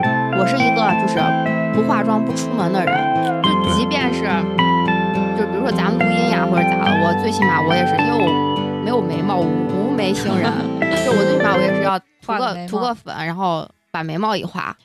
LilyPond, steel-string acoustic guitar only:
\new Staff \with { instrumentName = "Steel-string acoustic guitar" } { \clef bass \time 3/4 \key c \major \tempo 4 = 106 << { a4 c'8 a8 c'8 a8 | a4 c'8 a4. | g4 c'8 g8 c'8 g8 | g4 c'8 g8 c'8 g8 |
b4 d'8 b8 d'8 b8 | b4 d'8 b8 d'8 b8 | <e g c' g'>8 c'8 e'16 g'16 g4 c'8 | } \\ { c4 e4 e4 | c4 e4 d8 e8 | f,4 f4 f4 | f,4 f4 f4 |
g,4 d4 d4 | g,4 d4 d4 | a,4. e4. | } >> }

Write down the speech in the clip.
我是一个就是不化妆不出门的人，就即便是，就是比如说咱录音呀或者咋了，我最起码我也是因为我没有眉毛，无无眉星人，就我最起码我也是要涂个个涂个粉，然后把眉毛一画。